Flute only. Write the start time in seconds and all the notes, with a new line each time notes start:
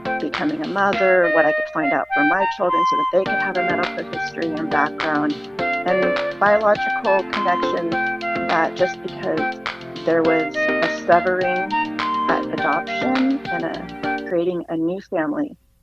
0.06 G5
0.93 F5
1.22 D#5
1.80 F5
2.10 G5
2.39 A#5
2.68 C6
3.26 G5
3.55 F5
4.13 G5
4.71 G5
5.59 F5
5.88 D5
6.46 F5
6.75 G5
7.05 A5
7.34 C6
7.92 G5
8.21 F5
8.79 G5
9.38 G5
10.25 F5
10.54 D#5
11.12 F5
11.41 G5
11.71 A#5
11.99 C6
12.58 G5
12.87 F5
13.45 G5
14.03 G5